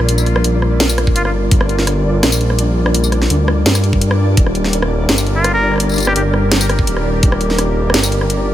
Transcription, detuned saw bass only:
0.00 0.43 A#1 loud
0.44 1.14 A#1 loud
1.16 1.50 G1 loud
1.52 2.22 G1 loud
2.23 3.29 A#1 loud
3.30 3.64 D2 loud
3.66 4.36 G2 loud
4.37 5.07 D#1 loud
5.09 6.14 G1 loud
6.16 6.86 G1 loud
6.87 7.22 D#1 loud
7.23 7.93 D#1 loud
7.94 8.54 G1 loud

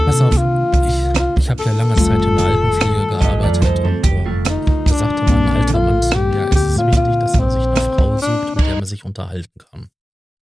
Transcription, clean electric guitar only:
3.20 3.42 G4 soft
3.20 3.42 D#5 medium
3.43 3.62 F4 medium
3.43 3.61 D5 medium
3.62 3.84 D#4 medium
3.62 3.83 C5 medium
3.84 4.03 C4 medium
3.84 4.03 A4 medium
4.03 4.25 G4 medium
4.26 5.24 A3 medium
4.26 5.24 F4 medium

